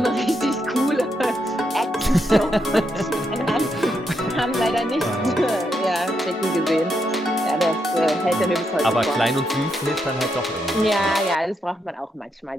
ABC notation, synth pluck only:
X:1
M:4/4
L:1/16
Q:1/4=127
K:F#m
V:1 name="Synth pluck"
f2 z8 a2 z f3 | z16 | z16 | z8 e2 z3 f2 z |
z2 f2 z4 e2 z3 a3 | z16 |]